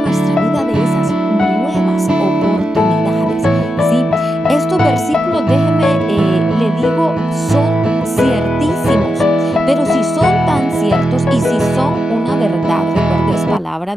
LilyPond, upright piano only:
\new Staff \with { instrumentName = "Upright piano" } { \time 4/4 \key a \major \tempo 4 = 88 d''8 e''4. fis''4. r8 | a'4 cis''8 d''8 e''8 e''8 fis''8 e''8~ | e''8 cis''4. b'4. r8 | b'4 cis''8 d''8 e''8 e''8 fis''4 |
e''8 cis''16 b'2~ b'8. r8 | }